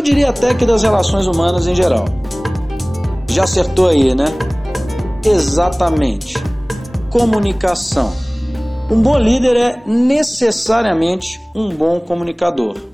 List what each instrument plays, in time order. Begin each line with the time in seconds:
0.11 analog synth bass F2, analog synth pad A3 D#4 F4 C5, nylon-string guitar C4, kick, high conga, cabasa
0.36 nylon-string guitar G3, marimba A4, open hi-hat, muted conga, cabasa
0.50 analog synth bass F2, cross-stick, high conga, low conga, cabasa
0.60 nylon-string guitar F4, kick, cabasa
0.74 marimba F4, nylon-string guitar G4, muted conga
0.84 analog synth bass F2, cross-stick, open hi-hat, high conga, cabasa
0.99 nylon-string guitar A4, cabasa
1.08 nylon-string guitar G3, kick, muted conga, high conga, low conga, cabasa
1.33 analog synth bass F2, nylon-string guitar C4, open hi-hat, high conga, cabasa
1.48 marimba G4, cabasa
1.58 nylon-string guitar C4, kick, muted conga, high conga, cabasa
1.72 analog synth bass F2, nylon-string guitar G4
1.82 marimba F4, open hi-hat, cabasa
1.96 nylon-string guitar A4, muted conga, cabasa
2.06 analog synth bass F2, nylon-string guitar C4, kick, high conga, cabasa
2.30 nylon-string guitar G3, marimba D#4, open hi-hat, muted conga, cabasa
2.44 analog synth bass F2, cross-stick, high conga, low conga, cabasa
2.55 nylon-string guitar F4, kick, cabasa
2.70 marimba D#4, nylon-string guitar G4, muted conga
2.80 analog synth bass F2, open hi-hat, high conga, cabasa
2.94 nylon-string guitar A4, cabasa
3.04 nylon-string guitar G3, kick, muted conga, low conga, cabasa
3.28 analog synth bass F2, nylon-string guitar C4, open hi-hat, high conga, low conga, cabasa
3.43 cross-stick, cabasa
3.53 nylon-string guitar C4, kick, muted conga, cabasa
3.67 analog synth bass F2, nylon-string guitar G4
3.77 open hi-hat, cabasa
3.91 nylon-string guitar A4, muted conga, cabasa
4.02 analog synth bass C2, analog synth pad A#3 D4 D#4, nylon-string guitar C4, kick, high conga, cabasa
4.26 nylon-string guitar G3, marimba A#4, open hi-hat, muted conga, cabasa
4.40 analog synth bass C2, cross-stick, high conga, low conga, cabasa
4.50 nylon-string guitar F4, kick, cabasa
4.64 marimba F4, nylon-string guitar G4, muted conga
4.75 analog synth bass C2, cross-stick, open hi-hat, high conga, cabasa
4.89 nylon-string guitar A#4, cabasa
4.98 nylon-string guitar G3, kick, muted conga, high conga, low conga, cabasa
5.23 analog synth bass C2, nylon-string guitar C4, open hi-hat, high conga, cabasa
5.38 marimba G4, cabasa
5.47 nylon-string guitar C4, kick, muted conga, high conga, cabasa
5.62 analog synth bass C2, nylon-string guitar G4
5.72 open hi-hat, cabasa
5.87 nylon-string guitar A#4, muted conga, cabasa
5.97 kick, high conga, cabasa
6.21 open hi-hat, muted conga, cabasa
6.35 cross-stick, high conga, low conga, cabasa
6.46 kick, cabasa
6.60 muted conga
6.70 cross-stick, open hi-hat, high conga, cabasa
6.85 cabasa
6.94 kick, muted conga, low conga, cabasa
7.18 open hi-hat, high conga, low conga, cabasa
7.33 cross-stick, cabasa
7.43 kick, muted conga, cabasa
7.68 open hi-hat, cabasa
7.81 muted conga, cabasa
7.92 analog synth bass C2, analog synth pad A#3 D4 D#4 C5, nylon-string guitar C4, kick, crash
8.89 mid tom
9.03 floor tom
9.14 kick